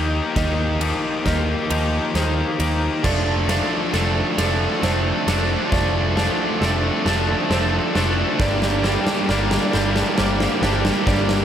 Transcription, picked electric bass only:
0.00 0.19 D#2 medium
0.36 0.92 D#2 medium
1.25 1.53 D#2 medium
1.70 1.98 D#2 medium
2.14 2.42 D#2 medium
2.59 2.87 D#2 medium
3.04 3.59 F1 medium
3.94 4.21 F1 medium
4.38 4.66 F1 medium
4.83 5.10 F1 medium
5.27 5.55 F1 medium
5.72 6.27 F1 medium
6.61 6.89 F1 medium
7.06 7.33 F1 medium
7.50 7.78 F1 medium
7.95 8.23 F1 medium
8.40 8.95 G1 medium
9.29 9.57 G1 medium
9.74 10.01 G1 medium
10.18 10.46 G1 loud
10.62 10.90 G1 loud
11.07 11.44 G1 medium

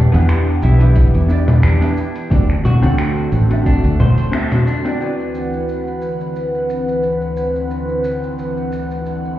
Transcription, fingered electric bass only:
0.14 0.58 E2 medium
0.63 1.10 B1 loud
1.15 1.60 E2 medium
1.64 1.79 E2 medium
2.31 2.78 D2 medium
2.83 3.28 D2 medium
3.32 3.79 A1 medium
3.85 4.29 D2 loud

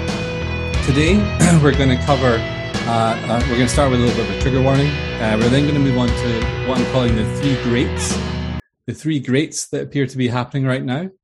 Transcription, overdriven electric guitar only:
0.00 0.71 E2 medium
0.00 0.72 B2 medium
0.00 0.73 E3 medium
0.00 0.27 B3 medium
0.72 2.04 E2 medium
0.72 2.05 B2 loud
0.72 2.06 E3 loud
2.07 3.38 E2 medium
2.07 3.39 B2 medium
2.07 3.40 E3 medium
3.40 4.74 B2 loud
3.40 4.76 F#3 loud
3.40 4.77 B3 loud
4.74 6.06 B2 medium
4.74 6.07 F#3 medium
4.74 6.09 B3 medium
6.07 7.39 B2 loud
6.07 7.40 F#3 loud
6.07 7.41 B3 loud
7.40 8.60 B2 medium
7.40 8.60 F#3 medium
7.40 8.60 B3 medium

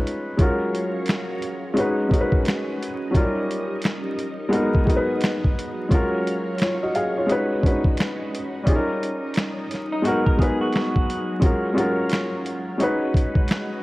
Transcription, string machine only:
0.40 1.76 F#3 medium
0.40 4.49 C#4 medium
0.40 1.76 A#4 medium
0.40 1.76 C#5 medium
0.40 1.76 F5 medium
1.77 3.14 G#3 medium
1.77 3.14 F#4 medium
1.77 3.14 B4 medium
1.77 5.87 D#5 medium
3.15 4.52 G3 medium
3.15 5.88 D#4 medium
3.15 4.52 A#4 medium
4.53 7.26 F#3 medium
4.53 5.90 B3 medium
4.53 5.89 G#4 medium
5.91 10.01 C#4 medium
5.91 7.28 A#4 medium
5.91 7.28 C#5 medium
5.91 7.28 F5 medium
7.28 8.65 G#3 medium
7.28 8.65 F#4 medium
7.28 8.65 B4 medium
7.28 11.39 D#5 medium
8.66 10.03 G3 medium
8.66 11.39 D#4 medium
8.66 10.03 A#4 medium
10.05 12.78 F#3 medium
10.05 11.41 B3 medium
10.05 11.41 G#4 medium
11.42 13.83 C#4 medium
11.42 12.79 A#4 medium
11.42 12.79 C#5 medium
11.42 12.79 F5 medium
12.80 13.83 G#3 medium
12.80 13.83 F#4 medium
12.80 13.83 B4 medium
12.80 13.83 D#5 medium

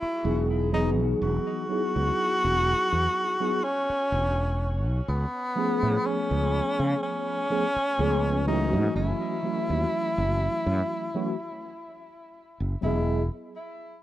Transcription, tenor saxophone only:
0.00 0.44 E4 loud
0.74 0.90 D#4 medium
1.22 3.65 F#4 loud
3.64 4.83 C#4 loud
5.09 6.07 B3 loud
6.06 7.02 C#4 loud
7.03 8.44 C#4 loud
8.48 8.93 D#4 medium
8.96 12.31 E4 loud
12.83 13.28 E4 medium

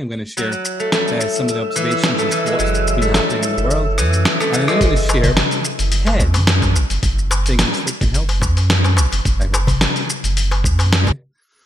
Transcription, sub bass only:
2.59 3.20 F#1 loud
3.57 4.00 F#1 loud
3.98 4.26 F#2 medium
4.81 5.42 F#1 medium
5.79 6.21 F#1 loud
6.20 6.77 F#2 medium
6.75 6.84 A1 loud
6.90 6.98 F#1 medium
7.03 7.64 F#1 medium
8.01 8.43 F#1 loud
8.42 8.99 F#2 medium
8.98 9.07 A1 loud
9.12 9.20 F#1 medium
9.25 9.87 F#1 loud
10.24 10.66 F#1 medium
10.64 11.13 F#2 medium

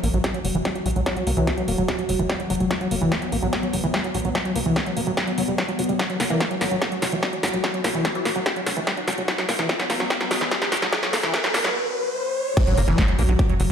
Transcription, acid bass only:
0.04 0.08 A#3 medium
0.14 0.18 F#3 loud
0.24 0.27 G4 medium
0.34 0.39 F#3 medium
0.45 0.47 F#3 medium
0.55 0.58 E3 loud
0.65 0.70 G3 loud
0.75 0.78 F#3 medium
0.86 0.89 F#3 loud
0.96 1.01 F#3 medium
1.06 1.09 F#3 loud
1.17 1.24 F#3 medium
1.27 1.31 A#3 medium
1.37 1.49 E3 loud
1.47 1.52 C#4 loud
1.58 1.62 F#3 medium
1.68 1.73 A#3 medium
1.78 1.83 F#3 loud
1.88 1.91 G4 medium
1.99 2.03 F#3 medium
2.09 2.12 F#3 medium
2.19 2.22 E3 loud
2.30 2.34 G3 loud
2.40 2.43 F#3 medium
2.50 2.53 F#3 loud
2.60 2.65 F#3 medium
2.71 2.73 F#3 loud
2.81 2.88 F#3 medium
2.91 2.96 A#3 medium
3.01 3.13 E3 loud
3.12 3.16 C#4 loud
3.22 3.27 F#3 medium
3.32 3.37 A#3 medium
3.43 3.47 F#3 loud
3.53 3.56 G4 medium
3.63 3.68 F#3 medium
3.73 3.76 F#3 medium
3.84 3.86 E3 loud
3.94 3.99 G3 loud
4.04 4.07 F#3 medium
4.15 4.17 F#3 loud
4.25 4.29 F#3 medium
4.35 4.38 F#3 loud
4.45 4.52 F#3 medium
4.56 4.60 A#3 medium
4.66 4.78 E3 loud
4.76 4.81 C#4 loud
4.86 4.91 F#3 medium
4.97 5.01 A#3 medium
5.07 5.12 F#3 loud
5.17 5.20 G4 medium
5.28 5.32 F#3 medium
5.38 5.42 F#3 loud
5.48 5.55 G3 medium
5.58 5.63 F#3 medium
5.69 5.71 F#3 loud
5.79 5.82 F#4 medium
5.89 5.94 G3 medium
5.99 6.02 F#3 loud
6.10 6.17 F#3 medium
6.20 6.25 A#3 medium
6.30 6.42 E3 loud
6.41 6.45 C#4 loud
6.51 6.55 F#3 medium
6.61 6.66 A#3 medium
6.71 6.76 F#3 loud
6.82 6.84 G4 medium
6.92 6.97 F#3 medium
7.02 7.05 F#3 medium
7.12 7.15 E3 loud
7.23 7.27 G3 loud
7.33 7.36 F#3 medium
7.43 7.46 F#3 loud
7.54 7.58 F#3 medium
7.64 7.67 F#3 loud
7.74 7.81 F#3 medium
7.84 7.89 A#3 medium
7.95 8.06 E3 loud
8.05 8.10 C#4 loud
8.15 8.20 F#3 medium
8.25 8.30 A#3 medium
8.36 8.40 F#3 loud
8.46 8.49 G4 medium
8.56 8.61 F#3 medium
8.67 8.69 F#3 medium
8.77 8.80 E3 loud
8.87 8.92 G3 loud
8.97 9.00 F#3 medium
9.08 9.10 F#3 loud
9.18 9.23 F#3 medium
9.28 9.31 F#3 loud
9.38 9.45 F#3 medium
9.49 9.53 A#3 medium
9.59 9.71 E3 loud
9.69 9.74 C#4 loud
9.80 9.84 F#3 medium
9.90 9.94 A#3 medium
10.00 10.05 F#3 loud
10.10 10.13 G4 medium
10.21 10.25 F#3 medium
10.31 10.34 F#3 medium
10.41 10.44 E3 loud
10.51 10.56 G3 loud
10.62 10.65 F#3 medium
10.72 10.75 F#3 loud
10.82 10.87 F#3 medium
10.93 10.95 F#3 loud
11.03 11.10 F#3 medium
11.13 11.18 A#3 medium
11.23 11.35 E3 loud
11.34 11.38 C#4 loud
11.44 11.49 F#3 medium
11.54 11.59 A#3 medium
11.64 11.69 F#3 loud
12.57 12.60 F#3 loud
12.67 12.74 F#3 medium
12.78 12.82 A#3 medium
12.88 13.00 E3 loud
12.98 13.03 C#4 loud
13.08 13.13 F#3 medium
13.19 13.23 A#3 medium
13.29 13.34 F#3 loud
13.39 13.42 G4 medium
13.49 13.54 F#3 medium
13.60 13.62 F#3 medium

